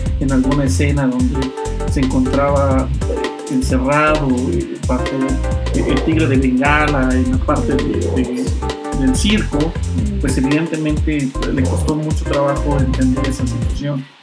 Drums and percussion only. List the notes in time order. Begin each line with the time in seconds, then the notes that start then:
0.06 kick, closed hi-hat, cabasa
0.21 cabasa
0.29 open hi-hat, cabasa
0.44 closed hi-hat, cabasa
0.51 snare, cabasa
0.66 cross-stick, cabasa
0.74 open hi-hat, cabasa
0.89 closed hi-hat, cabasa
0.97 closed hi-hat, cabasa
1.12 closed hi-hat, cabasa
1.20 kick, open hi-hat, cabasa
1.35 cabasa
1.42 snare, cabasa
1.57 closed hi-hat, cabasa
1.65 cross-stick, open hi-hat, cabasa
1.80 closed hi-hat, cabasa
1.88 kick, closed hi-hat, cabasa
2.03 snare, cabasa
2.10 open hi-hat, cabasa
2.25 closed hi-hat, cabasa
2.33 snare, cabasa
2.48 kick, cross-stick, cabasa
2.56 open hi-hat, cabasa
2.71 kick, closed hi-hat, cabasa
2.79 closed hi-hat, cabasa
2.94 closed hi-hat, cabasa
3.01 kick, cross-stick, open hi-hat, cabasa
3.17 closed hi-hat, cabasa
3.24 snare, cabasa
3.39 cross-stick, closed hi-hat, cabasa
3.47 open hi-hat, cabasa
3.62 closed hi-hat, cabasa
3.69 kick, closed hi-hat, cabasa
3.84 cabasa
3.92 open hi-hat, cabasa
4.07 closed hi-hat, cabasa
4.15 snare, cabasa
4.30 cross-stick, cabasa
4.38 open hi-hat, cabasa
4.53 closed hi-hat, cabasa
4.60 closed hi-hat, cabasa
4.75 closed hi-hat, cabasa
4.83 kick, open hi-hat, cabasa
4.98 cabasa
5.06 snare, cabasa
5.21 closed hi-hat, cabasa
5.29 cross-stick, open hi-hat, cabasa
5.44 closed hi-hat, cabasa
5.51 kick, closed hi-hat, cabasa
5.66 snare, cabasa
5.74 open hi-hat, cabasa
5.89 closed hi-hat, cabasa
5.97 snare, cabasa
6.12 kick, cross-stick, cabasa
6.19 open hi-hat, cabasa
6.34 kick, closed hi-hat, cabasa
6.42 closed hi-hat, cabasa
6.57 closed hi-hat, cabasa
6.65 kick, cross-stick, open hi-hat, cabasa
6.80 closed hi-hat, cabasa
6.88 snare, cabasa
7.03 cross-stick, closed hi-hat, cabasa
7.11 open hi-hat, cabasa
7.25 closed hi-hat, cabasa
7.33 kick, closed hi-hat, cabasa
7.48 cabasa
7.56 open hi-hat, cabasa
7.71 closed hi-hat, cabasa
7.79 snare, cabasa
7.94 cross-stick, cabasa
8.02 open hi-hat, cabasa
8.16 closed hi-hat, cabasa
8.24 closed hi-hat, cabasa
8.39 closed hi-hat, cabasa
8.47 kick, open hi-hat, cabasa
8.62 cabasa
8.70 snare, cabasa
8.84 closed hi-hat, cabasa
8.92 cross-stick, open hi-hat, cabasa
9.07 closed hi-hat, cabasa
9.15 kick, closed hi-hat, cabasa
9.30 snare, cabasa
9.38 open hi-hat, cabasa
9.53 closed hi-hat, cabasa
9.60 snare, cabasa
9.75 kick, cross-stick, cabasa
9.83 open hi-hat, cabasa
9.98 kick, closed hi-hat, cabasa
10.06 closed hi-hat, cabasa
10.21 closed hi-hat, cabasa
10.29 kick, cross-stick, open hi-hat, cabasa
10.43 closed hi-hat, cabasa
10.51 snare, cabasa
10.66 cross-stick, closed hi-hat, cabasa
10.74 open hi-hat, cabasa
10.89 closed hi-hat, cabasa
10.97 kick, closed hi-hat, cabasa
11.12 cabasa
11.19 open hi-hat, cabasa
11.35 closed hi-hat, cabasa
11.42 snare, cabasa
11.57 cross-stick, cabasa
11.65 open hi-hat, cabasa
11.80 closed hi-hat, cabasa
11.88 closed hi-hat, cabasa
12.03 closed hi-hat, cabasa
12.11 kick, open hi-hat, cabasa
12.26 cabasa
12.33 snare, cabasa
12.48 closed hi-hat, cabasa
12.56 cross-stick, open hi-hat, cabasa
12.71 closed hi-hat, cabasa
12.79 kick, closed hi-hat, cabasa
12.94 snare, cabasa
13.01 open hi-hat, cabasa
13.17 closed hi-hat, cabasa
13.24 snare, cabasa
13.39 kick, cross-stick, cabasa
13.47 open hi-hat, cabasa
13.62 kick, closed hi-hat, cabasa
13.70 closed hi-hat, cabasa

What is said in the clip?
en alguna escena donde se encontraba eh, encerrado eh, bajo eh, el tigre de Bengala en la parte del circo, pues evidentemente le costó mucho trabajo entender esa situación.